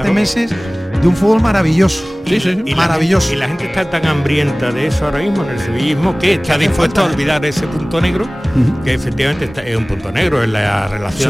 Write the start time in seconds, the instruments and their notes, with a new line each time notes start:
Already playing: electric grand piano D#3 F#3 C#4 A#4, tenor saxophone B3, ambient pad D#4 A#4 C#5
0.06 slap bass B2, closed hi-hat, cabasa
0.29 muted slap bass stroke, closed hi-hat, cabasa
0.50 slap bass F#2, snare, closed hi-hat, cabasa
0.74 closed hi-hat
0.93 slap bass B2, electric grand piano D#3 F#3 A#3 C#4, kick, closed hi-hat, cabasa
1.18 closed hi-hat, cabasa
1.39 slap bass B1, ambient pad D#5, kick, closed hi-hat, cabasa
1.62 closed hi-hat
1.83 kick, closed hi-hat, cabasa
2.06 closed hi-hat, cabasa
2.27 snare, closed hi-hat, cabasa
2.50 closed hi-hat
2.71 slap bass F#1, tenor saxophone D#4, closed hi-hat, cabasa
2.94 tenor saxophone F4, closed hi-hat, cabasa
3.13 slap bass A#1, electric grand piano C#3 F3 G#3 C5, ambient pad G#3 C5, tenor saxophone G#4, kick, closed hi-hat, cabasa
3.38 closed hi-hat
3.59 slap bass A#2, tenor saxophone C#4, closed hi-hat, cabasa
3.82 closed hi-hat, cabasa
4.03 slap bass F2, tenor saxophone F4, snare, closed hi-hat, cabasa
4.27 tenor saxophone D#4, closed hi-hat
4.46 slap bass A#2, electric grand piano C#3 F3 G#3 C4, cabasa
4.71 closed hi-hat, cabasa
4.91 tenor saxophone C#4, kick, closed hi-hat, cabasa
5.15 tenor saxophone C#4, closed hi-hat
5.34 electric grand piano C#3 F3 G#3 C5, closed hi-hat, cabasa
5.59 slap bass F2, closed hi-hat, cabasa
5.80 tenor saxophone C4, snare, closed hi-hat, cabasa
6.03 slap bass A#1, closed hi-hat
6.24 slap bass F2, closed hi-hat, cabasa
6.47 slap bass G#2, tenor saxophone A#3, closed hi-hat, cabasa
6.67 slap bass D#2, electric grand piano C#3 F3 G#3 C4, tenor saxophone C4, ambient pad F4, kick, closed hi-hat, cabasa
6.91 closed hi-hat
7.12 slap bass A#1, closed hi-hat, cabasa
7.35 muted slap bass stroke, closed hi-hat, cabasa
7.56 slap bass A#1, snare, closed hi-hat, cabasa
7.79 closed hi-hat
7.99 slap bass A#1, electric grand piano C#3 F3 G#3 C4, kick, closed hi-hat, cabasa
8.24 closed hi-hat, cabasa
8.44 slap bass D#2, ambient pad D#4, kick, closed hi-hat, cabasa
8.67 closed hi-hat
8.88 slap bass C#2, kick, closed hi-hat, cabasa
9.12 closed hi-hat, cabasa
9.33 slap bass D#2, snare, closed hi-hat, cabasa
9.56 closed hi-hat
9.76 slap bass D#2, tenor saxophone D#4, closed hi-hat, cabasa
10.00 tenor saxophone F4, closed hi-hat, cabasa
10.19 slap bass F#2, electric grand piano E3 G#3 A#3 C#4, ambient pad E3 F#4 A#4, tenor saxophone G#4, kick, closed hi-hat, cabasa
10.44 closed hi-hat
10.65 slap bass F#1, tenor saxophone C#4, closed hi-hat, cabasa
10.88 closed hi-hat, cabasa
11.09 slap bass C#2, tenor saxophone E4, snare, closed hi-hat, cabasa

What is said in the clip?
Claro. meses de un fútbol maravilloso. Y, y la maravilloso. gente- y la gente está tan hambrienta de eso ahora mismo en el sevillismo que está dispuesta a olvidar ese punto negro, que efectivamente está- es un punto negro en la relación